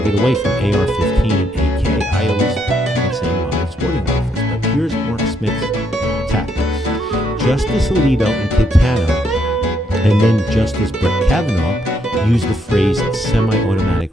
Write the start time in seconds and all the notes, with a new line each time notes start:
Already playing: E2
0.05 A4
0.16 E3 F#3 B3 E4 G#4 B4
0.35 C5
0.44 B1 E3 F#3 B3 E4 G#4 C#5
0.61 E4
0.72 E3 F#3 B3 E4 G#4
0.88 B4
1.00 F#2 C#3 F#3 A3 C#4 G#4 A4
1.29 C#3 F#3 A3 C#4 G#4
1.55 C#2 C#3 F#3 A3 C#4 G#4
1.84 C#3 F#3 A3 C#4 G#4
2.00 G#5
2.11 F#2 B2 F#3 B3 D4 F#4 B4 F#5
2.29 B4
2.39 B2 F#3 B3 D4 F#4 B4 D5
2.56 F#5
2.67 B2 F#3 B3 D4 F#4 B4 E5
2.86 D5
2.95 B2 F#3 B3 D4 F#4 B4 C#5
3.12 B4
3.23 E2 E3 F#3 B3 E4 F#4 G#4
3.52 E3 F#3 B3 E4 F#4 G#4
3.78 C#2 E3 F#3 B3 E4 F#4 G#4
4.06 B1 E3 F#3 B3 E4 F#4 G#4
4.34 A1 C#3 E3 A3 C#4 E4 A4
4.63 C#3 E3 A3 C#4 E4 A4
4.89 E2 C#3 E3 A3 C#4 E4 A4
5.18 C#3 E3 A3 C#4 E4 A4
5.45 A1 C#3 E3 A3 C#4 E4 A4
5.62 B4
5.73 C#3 E3 A3 C#4 E4 A4 C#5
5.93 C#5
6.00 E1 C#3 E3 A3 C#4 E4 A4
6.29 C#3 E3 A3 C#4 E4 A4
6.48 A4
6.55 D2 D3 F#3 A3 B3 D4 F#4 B4
6.60 A4
6.83 D3 F#3 A3 B3 D4 E4 F#4 B4
7.00 F#4
7.10 A1 D3 F#3 A3 B3 D4 F#4 G#4
7.14 B4
7.25 F#4
7.38 D3 F#3 A3 B3 D4 F#4 B4
7.43 G#4
7.58 A4
7.66 B1 B2 F#3 A3 D4 F#4 B4
7.95 B1 B2 F#3 A3 D4 F#4 B4
8.20 C#2 B2 F#3 A3 D4 F#4 C#5
8.24 B4 D5
8.50 D2 B2 F#3 A3 D4 F#4 B4
8.71 C#5
8.78 E2 E3 F#3 B3 E4 F#4 G#4 B4
8.96 D5
9.06 C#2 E3 F#3 B3 E4 F#4 G#4 C#5
9.25 B4
9.34 D2 E3 F#3 B3 E4 F#4 G#4
9.61 E2 E3 F#3 B3 E4 F#4 G#4
9.89 F#2 C#3 F#3 A3 C#4 G#4
9.94 A4
10.10 B4
10.19 C#3 F#3 A3 C#4 G#4 C#5
10.38 C#5
10.45 C#2 C#3 F#3 A3 C#4 G#4
10.74 C#3 F#3 A3 C#4 G#4
10.94 A4
11.01 F#2 B2 F#3 B3 D4 F#4 B4
11.05 B4
11.21 C#5
11.29 B2 F#3 B3 D4 F#4 B4
11.33 D5
11.49 D5
11.57 B2 F#3 B3 D4 F#4 B4
11.86 B2 F#3 B3 D4 F#4 B4
12.04 B4
12.12 E2 E3 F#3 B3 E4 F#4 G#4
12.17 E4
12.33 F#4
12.42 E3 F#3 B3 E4 F#4 G#4
12.68 B1 E3 F#3 B3 E4 F#4 G#4
12.97 E3 F#3 B3 E4 F#4 G#4 B4
13.13 A4
13.24 A1 C#3 E3 A3 C#4 E4 A4
13.39 F#4
13.51 C#3 E3 A3 C#4 E4 A4
13.78 G#1 C#3 E3 A3 C#4 E4 A4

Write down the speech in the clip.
get away from AR-15 and AK. I always have been saying modern sporting rifles. But here's Mark Smith's tact. Justice Alito and Caetano and then Justice Brett Kavanaugh used the phrase semi automatic